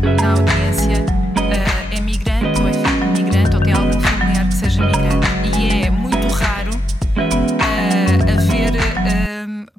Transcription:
Already playing: sub bass F#2
0.03 marimba C#3, clean electric guitar C#4 F#4 G#4 B4 E5
0.18 marimba A3, low woodblock, shaker
0.36 shaker
0.48 marimba E3, kick, clap, shaker
0.77 sub bass A1, marimba G#3, shaker
0.95 shaker
1.08 sub bass F#1, marimba F#3, kick, shaker
1.36 sub bass F#1, clean electric guitar G#3 C#4 F#4 B4 D#5, low woodblock, shaker
1.54 shaker
1.67 kick, clap, shaker
1.96 shaker
2.13 shaker
2.26 sub bass F#1, kick, shaker
2.41 marimba D#3, clean electric guitar G#3 C#4 F#4 B4 D#5
2.56 sub bass F#1, marimba B3, shaker
2.73 shaker
2.85 marimba C#4, kick, clap, low woodblock, shaker
3.02 marimba F#3
3.15 marimba F#3, shaker
3.32 sub bass F#2, shaker
3.45 marimba D#3, kick, shaker
3.62 marimba D#3
3.73 sub bass F#1, clean electric guitar G#3 C#4 F#4 B4 D#5, marimba B3, shaker
3.92 shaker
4.05 kick, clap, shaker
4.21 marimba F#3
4.35 shaker
4.51 shaker
4.64 sub bass F#2, kick, shaker
4.79 marimba C#3, clean electric guitar G#3 C#4 F#4 B4
4.83 clean electric guitar D#5
4.94 sub bass F#1, marimba C#3, low woodblock, shaker
5.11 marimba C#4, shaker
5.23 marimba F#3, kick, clap, shaker
5.53 marimba G#3, shaker
5.70 marimba G#3, shaker
5.83 sub bass F#1, marimba F#3, kick, shaker
6.12 sub bass F#1, clean electric guitar G#3 C#4 F#4 B4 E5, low woodblock, shaker
6.29 shaker
6.42 kick, clap, shaker
6.72 shaker
6.89 shaker
7.02 sub bass F#1, kick, shaker
7.16 marimba E3, clean electric guitar G#3 C#4 F#4 B4
7.21 clean electric guitar E5
7.31 sub bass F#1, marimba B3, shaker
7.48 shaker
7.61 marimba C#4, kick, clap, low woodblock, shaker
7.78 marimba F#3
7.91 marimba F#3, shaker
8.07 sub bass F#2, shaker
8.21 marimba E3, kick, shaker
8.38 marimba E3
8.49 sub bass F#1, clean electric guitar G#3 C#4 F#4 B4 E5, marimba B3, shaker
8.67 shaker
8.80 kick, clap, shaker
8.97 marimba F#3
9.10 shaker

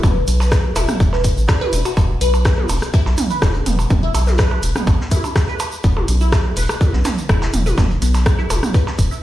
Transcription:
0.03 analog synth bass E1, synth pluck B4, kick, closed hi-hat, mid tom, percussion blips, shaker
0.28 analog synth bass B1, closed hi-hat, shaker
0.40 synth pluck B4, snare, percussion blips, shaker
0.51 kick, cross-stick, snare, closed hi-hat, shaker
0.75 analog synth bass E1, synth pluck E4, closed hi-hat, high tom, percussion blips, shaker
0.88 cross-stick, mid tom, shaker
1.00 analog synth bass E1, kick, closed hi-hat, shaker
1.13 synth pluck B4, snare, percussion blips
1.24 kick, closed hi-hat, shaker
1.37 analog synth bass A1, shaker
1.48 synth pluck D4, kick, cross-stick, snare, closed hi-hat, percussion blips, shaker
1.61 synth pluck B4, closed hi-hat, high tom
1.73 analog synth bass E1, synth pluck E4, closed hi-hat, shaker
1.85 synth pluck F#4, closed hi-hat, percussion blips, shaker
1.97 analog synth bass E1, kick, closed hi-hat, percussion blips, shaker
2.21 analog synth bass B1, synth pluck B4, closed hi-hat, shaker
2.34 percussion blips, shaker
2.44 kick, cross-stick, snare, closed hi-hat, shaker
2.58 synth pluck B3, high tom
2.69 analog synth bass E1, closed hi-hat, open hi-hat, percussion blips, shaker
2.82 cross-stick, closed hi-hat, shaker
2.94 synth pluck E4, kick, closed hi-hat, shaker
3.06 analog synth bass B1, snare, percussion blips
3.18 closed hi-hat, mid tom, shaker
3.30 synth pluck B4, closed hi-hat, shaker
3.42 analog synth bass E1, kick, cross-stick, snare, closed hi-hat, high tom, percussion blips, shaker
3.54 closed hi-hat
3.66 analog synth bass E1, synth pluck B3, closed hi-hat, mid tom, shaker
3.79 closed hi-hat, percussion blips, shaker
3.90 analog synth bass E1, kick, closed hi-hat, mid tom, shaker
4.03 synth pluck E4
4.14 analog synth bass B1, closed hi-hat, percussion blips, shaker
4.27 snare, high tom, shaker
4.38 synth pluck B4, kick, cross-stick, snare, closed hi-hat, shaker
4.51 percussion blips
4.63 analog synth bass E1, closed hi-hat, shaker
4.75 synth pluck B3, cross-stick, mid tom, shaker
4.87 analog synth bass A1, kick, closed hi-hat, percussion blips, shaker
5.00 snare
5.11 synth pluck E4, kick, closed hi-hat, high tom, shaker
5.24 percussion blips, shaker
5.36 kick, cross-stick, snare, closed hi-hat, shaker
5.48 synth pluck B4, closed hi-hat
5.60 closed hi-hat, percussion blips, shaker
5.72 shaker
5.83 analog synth bass E1, synth pluck B3, kick, closed hi-hat, shaker
5.97 high tom, percussion blips
6.08 analog synth bass B1, closed hi-hat, shaker
6.20 synth pluck E4, shaker
6.32 kick, cross-stick, snare, closed hi-hat, percussion blips, shaker
6.56 analog synth bass E1, synth pluck B4, closed hi-hat, open hi-hat, shaker
6.69 cross-stick, closed hi-hat, percussion blips, shaker
6.81 kick, closed hi-hat, high tom, shaker
6.93 analog synth bass B1, synth pluck B3, snare
7.04 snare, closed hi-hat, mid tom, percussion blips, shaker
7.18 closed hi-hat, shaker
7.29 analog synth bass E1, synth pluck E4, kick, cross-stick, closed hi-hat, shaker
7.42 snare, closed hi-hat, percussion blips
7.53 analog synth bass E1, closed hi-hat, mid tom, shaker
7.66 synth pluck B4, closed hi-hat, high tom, shaker
7.78 analog synth bass E1, kick, snare, closed hi-hat, mid tom, percussion blips, shaker
7.91 closed hi-hat
8.02 analog synth bass B1, synth pluck B3, closed hi-hat, shaker
8.14 snare, closed hi-hat, percussion blips, shaker
8.26 kick, cross-stick, closed hi-hat, shaker
8.39 synth pluck E4, closed hi-hat
8.50 analog synth bass E1, closed hi-hat, high tom, percussion blips, shaker
8.63 cross-stick, mid tom, shaker
8.74 synth pluck B4, kick, closed hi-hat, shaker
8.87 snare, percussion blips
8.99 analog synth bass E1, kick, closed hi-hat, shaker
9.11 synth pluck E4, shaker

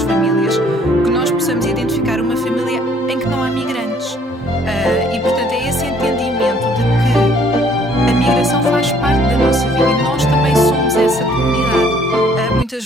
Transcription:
Already playing: harp C3 G3 G4 C5
0.08 viola section G3, clarinet E4, violin section E5 G5
0.47 viola section E3, clarinet A4, violin section E5 G5
0.65 harp D3, clarinet G4
0.70 harp F3
0.75 harp D4
0.80 harp A4
0.84 double bass section D2, cello section D3, viola section F3, clarinet F4
1.22 violin section D5 F5
1.41 harp A#2, clarinet E4
1.49 harp G3
1.53 harp C4
1.58 double bass section A#1, cello section A#2, clarinet D4, harp C5
1.63 viola section G3, violin section C5 G5
1.82 harp A2, clarinet E4
1.89 harp A3
1.93 harp C4
1.97 double bass section A1, cello section A2, viola section C4, clarinet E4, harp C5
2.41 clarinet F4, violin section C5 A5
2.64 violin section A#4
2.85 violin section C5 A5
3.24 double bass section A1, cello section A2, violin section F5
3.44 violin section E5
3.65 violin section D5 A5
4.06 violin section C5 A5
4.29 harp F2
4.33 harp A3
4.37 harp C4
4.42 double bass section F1, cello section F2, harp C5
4.47 violin section F5
4.65 violin section E5
4.84 viola section A3 F4, bassoon C4, french horn section C4 A4, clarinet A4, violin section A4 C5 F5
5.24 viola section A3 F4, french horn section C4 A4, bassoon C4, clarinet A4, violin section A4 C5 A#5
5.43 violin section A5
5.61 double bass section F1, cello section F2, violin section G5
5.79 violin section E5
5.99 viola section A3 F4, bassoon C4, french horn section C4 A4, clarinet A4, violin section A4 C5 F5
6.20 violin section G5
6.38 viola section A3 F4, bassoon C4, french horn section C4 A4, clarinet A4, violin section A4 C5 A5
6.58 harp A#2
6.63 harp G3
6.67 harp D4
6.72 double bass section A#1, harp A#4
6.76 cello section A#2, violin section G5
7.14 viola section A#3 D4, bassoon D4, french horn section D4 G4, clarinet G4, violin section G4 D5
7.34 violin section F5
7.52 viola section A#3 D4, french horn section D4 G4, bassoon D4, clarinet G4, violin section G4 D5 G5
7.72 harp B2
7.76 harp F3
7.81 harp D4
7.86 harp D5
7.90 double bass section B1, cello section B2, violin section G#5
8.26 viola section F3 D4, french horn section D4 F4, bassoon D4, clarinet F4, violin section F4 D5
8.48 violin section G5
8.64 viola section F3 D4, bassoon D4, french horn section D4 F4, clarinet F4, violin section F4 D5 F5
8.84 harp C3
8.89 harp G3
8.93 harp E4
8.98 double bass section C2, cello section C3, harp C5
9.03 violin section G5
9.21 violin section F5
9.39 viola section E3 E4, french horn section C4 E4, bassoon C4, clarinet E4, violin section G4 C5 G5
9.77 viola section E3 E4, bassoon C4, french horn section C4 E4, clarinet E4, violin section G4 C5 C6
9.98 harp D3, violin section A#5
10.02 harp F3
10.07 harp F4
10.11 harp A4
10.16 double bass section D2, cello section D3, violin section A5
10.53 french horn section A3 F4, bassoon A3, viola section A3 D4, clarinet F4, violin section F4 A4
10.74 violin section G5
10.93 french horn section A3 F4, bassoon A3, viola section A3 D4, clarinet F4, violin section F4 A4 A5
11.12 harp C3, violin section A#5
11.19 harp F3
11.23 harp F4
11.28 cello section C3, harp A4, violin section D6
11.32 double bass section C2
11.70 french horn section A3 F4, bassoon A3, viola section C4 F4, violin section F4 A4, clarinet A4
11.90 clarinet G4
12.11 bassoon A3, french horn section A3 F4, viola section C4 F4, violin section F4 A4 C6, clarinet A4
12.33 harp C3
12.38 harp G3
12.42 harp E4
12.46 harp C5
12.50 double bass section C2, cello section C3, timpani C3, clarinet C5

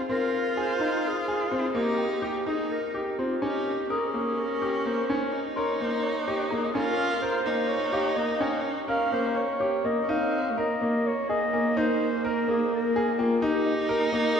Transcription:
0.09 grand piano C4, viola F4, clarinet A#4
0.57 grand piano G#4, clarinet C5
0.80 grand piano D#4, celesta A#5
1.07 clarinet G#4
1.28 grand piano G#4
1.52 grand piano C4
1.74 grand piano A#3, viola D#4, clarinet G4
1.98 celesta G5
2.22 grand piano G4
2.46 viola D#4, grand piano D#4, clarinet G#4
2.71 clarinet A#4
2.94 grand piano G4
3.18 grand piano C4, clarinet F4
3.41 grand piano C#4, viola D#4, clarinet G4
3.90 viola C#4, clarinet G#4, grand piano A#4, celesta D#6
3.98 clarinet A#4
4.07 clarinet G#4
4.14 grand piano A#3
4.39 clarinet A#4
4.62 grand piano G4
4.86 grand piano A#3, clarinet C5
5.10 grand piano C#4
5.31 viola D#4
5.56 grand piano A#4, clarinet C#5, celesta C6
5.81 grand piano A#3, clarinet C5
6.03 clarinet C#5
6.28 grand piano G4
6.51 grand piano A#3, clarinet G#4, celesta A#5
6.74 grand piano C#4, viola F4, clarinet A#4
7.21 grand piano A#4, clarinet C5
7.46 grand piano A#3, viola D#4
7.68 clarinet C#5
7.93 grand piano G4, celesta F5
8.10 celesta A#5
8.16 grand piano A#3, clarinet D#5
8.40 grand piano C#4, celesta G5
8.87 viola C#4, grand piano A#4, clarinet F5
9.12 grand piano A#3, clarinet C5
9.37 clarinet C#5
9.60 grand piano G4, celesta C#5
9.84 grand piano A#3, clarinet D#5
10.02 viola C#4
10.09 viola C4, grand piano D#4, clarinet F5
10.51 viola A3
10.57 viola A#3, grand piano A#4, clarinet D#5
10.81 grand piano A#3
11.06 clarinet C#5
11.29 grand piano G#4, clarinet D#5
11.53 grand piano A#3, celesta G#5
11.77 grand piano D#4, clarinet C5
12.25 grand piano A#4, clarinet A#4
12.48 grand piano A#3, clarinet G#4
12.74 clarinet A#4
12.96 grand piano G#4
13.19 grand piano A#3, clarinet F4, celesta G5
13.41 viola D#4, grand piano D#4, clarinet G4
13.66 celesta D#5
13.89 grand piano A#4
14.13 grand piano A#3
14.35 clarinet G#4

